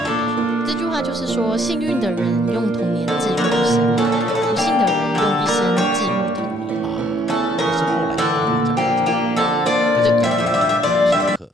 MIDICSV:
0, 0, Header, 1, 4, 480
1, 0, Start_track
1, 0, Tempo, 601805
1, 52, Time_signature, 7, 3, 24, 8
1, 4611, Tempo, 594059
1, 9117, End_track
2, 0, Start_track
2, 0, Title_t, "Bouzouki"
2, 0, Program_c, 0, 25
2, 40, Note_on_c, 0, 69, 81
2, 1218, Note_off_c, 0, 69, 0
2, 2455, Note_on_c, 0, 69, 77
2, 2688, Note_off_c, 0, 69, 0
2, 2691, Note_on_c, 0, 70, 85
2, 2740, Note_off_c, 0, 70, 0
2, 2743, Note_on_c, 0, 73, 68
2, 2800, Note_off_c, 0, 73, 0
2, 2803, Note_on_c, 0, 70, 84
2, 3169, Note_off_c, 0, 70, 0
2, 3173, Note_on_c, 0, 69, 91
2, 3218, Note_off_c, 0, 69, 0
2, 3228, Note_on_c, 0, 69, 58
2, 3278, Note_off_c, 0, 69, 0
2, 3287, Note_on_c, 0, 69, 64
2, 3344, Note_off_c, 0, 69, 0
2, 3354, Note_on_c, 0, 69, 54
2, 3405, Note_off_c, 0, 69, 0
2, 3415, Note_on_c, 0, 69, 71
2, 3461, Note_off_c, 0, 69, 0
2, 3471, Note_on_c, 0, 69, 67
2, 3525, Note_off_c, 0, 69, 0
2, 3535, Note_on_c, 0, 69, 71
2, 3593, Note_off_c, 0, 69, 0
2, 3655, Note_on_c, 0, 67, 76
2, 3877, Note_off_c, 0, 67, 0
2, 3887, Note_on_c, 0, 67, 85
2, 4112, Note_off_c, 0, 67, 0
2, 4130, Note_on_c, 0, 69, 83
2, 4371, Note_off_c, 0, 69, 0
2, 4375, Note_on_c, 0, 70, 88
2, 4595, Note_off_c, 0, 70, 0
2, 4609, Note_on_c, 0, 73, 98
2, 4946, Note_off_c, 0, 73, 0
2, 5837, Note_on_c, 0, 69, 78
2, 6051, Note_off_c, 0, 69, 0
2, 6070, Note_on_c, 0, 70, 83
2, 6511, Note_off_c, 0, 70, 0
2, 6552, Note_on_c, 0, 69, 92
2, 6992, Note_off_c, 0, 69, 0
2, 7026, Note_on_c, 0, 67, 75
2, 7245, Note_off_c, 0, 67, 0
2, 7262, Note_on_c, 0, 67, 74
2, 7482, Note_off_c, 0, 67, 0
2, 7507, Note_on_c, 0, 69, 92
2, 7725, Note_off_c, 0, 69, 0
2, 7749, Note_on_c, 0, 74, 96
2, 8207, Note_off_c, 0, 74, 0
2, 8210, Note_on_c, 0, 76, 102
2, 8261, Note_off_c, 0, 76, 0
2, 8271, Note_on_c, 0, 76, 74
2, 8321, Note_off_c, 0, 76, 0
2, 8331, Note_on_c, 0, 76, 75
2, 8384, Note_off_c, 0, 76, 0
2, 8393, Note_on_c, 0, 76, 61
2, 8445, Note_off_c, 0, 76, 0
2, 8455, Note_on_c, 0, 76, 80
2, 8504, Note_off_c, 0, 76, 0
2, 8514, Note_on_c, 0, 76, 77
2, 8570, Note_off_c, 0, 76, 0
2, 8579, Note_on_c, 0, 76, 89
2, 8640, Note_off_c, 0, 76, 0
2, 8694, Note_on_c, 0, 74, 86
2, 8915, Note_off_c, 0, 74, 0
2, 8927, Note_on_c, 0, 76, 87
2, 8979, Note_off_c, 0, 76, 0
2, 8989, Note_on_c, 0, 76, 64
2, 9041, Note_off_c, 0, 76, 0
2, 9050, Note_on_c, 0, 76, 81
2, 9107, Note_off_c, 0, 76, 0
2, 9117, End_track
3, 0, Start_track
3, 0, Title_t, "Steel-string acoustic guitar"
3, 0, Program_c, 1, 25
3, 58, Note_on_c, 1, 46, 61
3, 294, Note_on_c, 1, 58, 49
3, 298, Note_on_c, 1, 62, 46
3, 302, Note_on_c, 1, 65, 53
3, 523, Note_off_c, 1, 46, 0
3, 527, Note_off_c, 1, 62, 0
3, 529, Note_off_c, 1, 58, 0
3, 536, Note_off_c, 1, 65, 0
3, 537, Note_on_c, 1, 58, 46
3, 540, Note_on_c, 1, 62, 39
3, 545, Note_on_c, 1, 65, 49
3, 782, Note_on_c, 1, 41, 62
3, 921, Note_off_c, 1, 62, 0
3, 922, Note_off_c, 1, 58, 0
3, 926, Note_off_c, 1, 65, 0
3, 1016, Note_on_c, 1, 58, 50
3, 1021, Note_on_c, 1, 62, 47
3, 1027, Note_on_c, 1, 65, 49
3, 1245, Note_off_c, 1, 41, 0
3, 1260, Note_on_c, 1, 46, 61
3, 1401, Note_off_c, 1, 58, 0
3, 1404, Note_off_c, 1, 62, 0
3, 1405, Note_off_c, 1, 65, 0
3, 1493, Note_on_c, 1, 58, 49
3, 1499, Note_on_c, 1, 65, 55
3, 1500, Note_on_c, 1, 62, 39
3, 1688, Note_off_c, 1, 58, 0
3, 1689, Note_off_c, 1, 62, 0
3, 1690, Note_off_c, 1, 65, 0
3, 1724, Note_off_c, 1, 46, 0
3, 1734, Note_on_c, 1, 46, 68
3, 1974, Note_on_c, 1, 58, 50
3, 1976, Note_on_c, 1, 62, 41
3, 1986, Note_on_c, 1, 65, 46
3, 2201, Note_off_c, 1, 46, 0
3, 2208, Note_off_c, 1, 58, 0
3, 2216, Note_off_c, 1, 62, 0
3, 2217, Note_off_c, 1, 65, 0
3, 2218, Note_on_c, 1, 58, 47
3, 2223, Note_on_c, 1, 62, 47
3, 2230, Note_on_c, 1, 65, 41
3, 2454, Note_on_c, 1, 41, 62
3, 2601, Note_off_c, 1, 58, 0
3, 2606, Note_off_c, 1, 62, 0
3, 2607, Note_off_c, 1, 65, 0
3, 2694, Note_on_c, 1, 58, 55
3, 2696, Note_on_c, 1, 62, 49
3, 2704, Note_on_c, 1, 65, 50
3, 2921, Note_off_c, 1, 41, 0
3, 2940, Note_on_c, 1, 46, 70
3, 3078, Note_off_c, 1, 58, 0
3, 3081, Note_off_c, 1, 62, 0
3, 3082, Note_off_c, 1, 65, 0
3, 3166, Note_on_c, 1, 58, 48
3, 3169, Note_on_c, 1, 62, 45
3, 3174, Note_on_c, 1, 65, 46
3, 3361, Note_off_c, 1, 58, 0
3, 3365, Note_off_c, 1, 62, 0
3, 3365, Note_off_c, 1, 65, 0
3, 3403, Note_off_c, 1, 46, 0
3, 3405, Note_on_c, 1, 43, 61
3, 3642, Note_on_c, 1, 55, 48
3, 3646, Note_on_c, 1, 58, 44
3, 3653, Note_on_c, 1, 62, 60
3, 3874, Note_off_c, 1, 43, 0
3, 3875, Note_off_c, 1, 58, 0
3, 3876, Note_off_c, 1, 55, 0
3, 3880, Note_off_c, 1, 62, 0
3, 3884, Note_on_c, 1, 55, 48
3, 3887, Note_on_c, 1, 58, 37
3, 3889, Note_on_c, 1, 62, 54
3, 4132, Note_on_c, 1, 50, 55
3, 4270, Note_off_c, 1, 58, 0
3, 4271, Note_off_c, 1, 55, 0
3, 4273, Note_off_c, 1, 62, 0
3, 4365, Note_on_c, 1, 55, 52
3, 4368, Note_on_c, 1, 58, 50
3, 4372, Note_on_c, 1, 62, 57
3, 4595, Note_off_c, 1, 50, 0
3, 4607, Note_on_c, 1, 43, 69
3, 4751, Note_off_c, 1, 55, 0
3, 4753, Note_off_c, 1, 58, 0
3, 4753, Note_off_c, 1, 62, 0
3, 4845, Note_on_c, 1, 55, 57
3, 4852, Note_on_c, 1, 62, 55
3, 4853, Note_on_c, 1, 58, 39
3, 5042, Note_off_c, 1, 55, 0
3, 5043, Note_off_c, 1, 58, 0
3, 5045, Note_off_c, 1, 62, 0
3, 5077, Note_off_c, 1, 43, 0
3, 5095, Note_on_c, 1, 45, 69
3, 5343, Note_on_c, 1, 52, 47
3, 5347, Note_on_c, 1, 61, 57
3, 5348, Note_on_c, 1, 57, 39
3, 5561, Note_off_c, 1, 45, 0
3, 5572, Note_off_c, 1, 52, 0
3, 5575, Note_off_c, 1, 57, 0
3, 5575, Note_off_c, 1, 61, 0
3, 5579, Note_on_c, 1, 52, 52
3, 5586, Note_on_c, 1, 57, 45
3, 5592, Note_on_c, 1, 61, 56
3, 5827, Note_on_c, 1, 40, 68
3, 5964, Note_off_c, 1, 52, 0
3, 5966, Note_off_c, 1, 57, 0
3, 5966, Note_off_c, 1, 61, 0
3, 6063, Note_on_c, 1, 52, 52
3, 6068, Note_on_c, 1, 61, 61
3, 6288, Note_off_c, 1, 40, 0
3, 6303, Note_on_c, 1, 45, 69
3, 6445, Note_off_c, 1, 52, 0
3, 6448, Note_off_c, 1, 61, 0
3, 6544, Note_on_c, 1, 52, 55
3, 6546, Note_on_c, 1, 57, 49
3, 6555, Note_on_c, 1, 61, 47
3, 6733, Note_off_c, 1, 52, 0
3, 6735, Note_off_c, 1, 57, 0
3, 6737, Note_off_c, 1, 61, 0
3, 6766, Note_off_c, 1, 45, 0
3, 6783, Note_on_c, 1, 46, 67
3, 7022, Note_on_c, 1, 53, 53
3, 7027, Note_on_c, 1, 58, 46
3, 7031, Note_on_c, 1, 62, 51
3, 7245, Note_off_c, 1, 46, 0
3, 7251, Note_off_c, 1, 53, 0
3, 7254, Note_off_c, 1, 58, 0
3, 7258, Note_off_c, 1, 62, 0
3, 7259, Note_on_c, 1, 53, 47
3, 7267, Note_on_c, 1, 62, 55
3, 7268, Note_on_c, 1, 58, 41
3, 7506, Note_on_c, 1, 41, 58
3, 7642, Note_off_c, 1, 53, 0
3, 7644, Note_off_c, 1, 58, 0
3, 7646, Note_off_c, 1, 62, 0
3, 7738, Note_on_c, 1, 53, 53
3, 7742, Note_on_c, 1, 58, 50
3, 7749, Note_on_c, 1, 62, 59
3, 7965, Note_off_c, 1, 41, 0
3, 7979, Note_on_c, 1, 46, 64
3, 8120, Note_off_c, 1, 53, 0
3, 8122, Note_off_c, 1, 58, 0
3, 8126, Note_off_c, 1, 62, 0
3, 8217, Note_on_c, 1, 53, 47
3, 8219, Note_on_c, 1, 58, 41
3, 8223, Note_on_c, 1, 62, 50
3, 8407, Note_off_c, 1, 58, 0
3, 8408, Note_off_c, 1, 53, 0
3, 8411, Note_off_c, 1, 62, 0
3, 8441, Note_off_c, 1, 46, 0
3, 8464, Note_on_c, 1, 43, 63
3, 8697, Note_on_c, 1, 55, 46
3, 8704, Note_on_c, 1, 62, 59
3, 8705, Note_on_c, 1, 58, 37
3, 8922, Note_off_c, 1, 43, 0
3, 8922, Note_off_c, 1, 55, 0
3, 8926, Note_off_c, 1, 58, 0
3, 8928, Note_off_c, 1, 62, 0
3, 8932, Note_on_c, 1, 55, 49
3, 8935, Note_on_c, 1, 58, 43
3, 8941, Note_on_c, 1, 62, 50
3, 9117, Note_off_c, 1, 55, 0
3, 9117, Note_off_c, 1, 58, 0
3, 9117, Note_off_c, 1, 62, 0
3, 9117, End_track
4, 0, Start_track
4, 0, Title_t, "Bouzouki"
4, 0, Program_c, 2, 25
4, 58, Note_on_c, 2, 62, 65
4, 1227, Note_off_c, 2, 62, 0
4, 2455, Note_on_c, 2, 50, 68
4, 2679, Note_off_c, 2, 50, 0
4, 2693, Note_on_c, 2, 50, 76
4, 2747, Note_off_c, 2, 50, 0
4, 2752, Note_on_c, 2, 52, 59
4, 2805, Note_off_c, 2, 52, 0
4, 2810, Note_on_c, 2, 50, 71
4, 3150, Note_off_c, 2, 50, 0
4, 3175, Note_on_c, 2, 49, 72
4, 3232, Note_off_c, 2, 49, 0
4, 3246, Note_on_c, 2, 49, 52
4, 3283, Note_off_c, 2, 49, 0
4, 3292, Note_on_c, 2, 49, 63
4, 3345, Note_off_c, 2, 49, 0
4, 3354, Note_on_c, 2, 49, 53
4, 3412, Note_off_c, 2, 49, 0
4, 3426, Note_on_c, 2, 49, 71
4, 3473, Note_off_c, 2, 49, 0
4, 3483, Note_on_c, 2, 49, 56
4, 3515, Note_off_c, 2, 49, 0
4, 3525, Note_on_c, 2, 49, 64
4, 3587, Note_off_c, 2, 49, 0
4, 3641, Note_on_c, 2, 58, 70
4, 3869, Note_off_c, 2, 58, 0
4, 3885, Note_on_c, 2, 58, 70
4, 4106, Note_on_c, 2, 50, 74
4, 4111, Note_off_c, 2, 58, 0
4, 4340, Note_off_c, 2, 50, 0
4, 4353, Note_on_c, 2, 50, 80
4, 4583, Note_off_c, 2, 50, 0
4, 4599, Note_on_c, 2, 55, 85
4, 4941, Note_off_c, 2, 55, 0
4, 5823, Note_on_c, 2, 49, 72
4, 6043, Note_off_c, 2, 49, 0
4, 6079, Note_on_c, 2, 49, 79
4, 6516, Note_off_c, 2, 49, 0
4, 6553, Note_on_c, 2, 50, 76
4, 6993, Note_off_c, 2, 50, 0
4, 7035, Note_on_c, 2, 58, 73
4, 7250, Note_off_c, 2, 58, 0
4, 7265, Note_on_c, 2, 58, 75
4, 7484, Note_off_c, 2, 58, 0
4, 7515, Note_on_c, 2, 50, 82
4, 7729, Note_off_c, 2, 50, 0
4, 7745, Note_on_c, 2, 53, 74
4, 8186, Note_off_c, 2, 53, 0
4, 8224, Note_on_c, 2, 55, 83
4, 8276, Note_off_c, 2, 55, 0
4, 8290, Note_on_c, 2, 55, 59
4, 8333, Note_off_c, 2, 55, 0
4, 8343, Note_on_c, 2, 55, 75
4, 8388, Note_off_c, 2, 55, 0
4, 8398, Note_on_c, 2, 55, 67
4, 8451, Note_off_c, 2, 55, 0
4, 8460, Note_on_c, 2, 55, 73
4, 8514, Note_off_c, 2, 55, 0
4, 8523, Note_on_c, 2, 55, 63
4, 8576, Note_off_c, 2, 55, 0
4, 8588, Note_on_c, 2, 55, 70
4, 8639, Note_off_c, 2, 55, 0
4, 8695, Note_on_c, 2, 53, 73
4, 8915, Note_off_c, 2, 53, 0
4, 8939, Note_on_c, 2, 55, 74
4, 8991, Note_off_c, 2, 55, 0
4, 9005, Note_on_c, 2, 55, 60
4, 9049, Note_off_c, 2, 55, 0
4, 9059, Note_on_c, 2, 55, 73
4, 9111, Note_off_c, 2, 55, 0
4, 9117, End_track
0, 0, End_of_file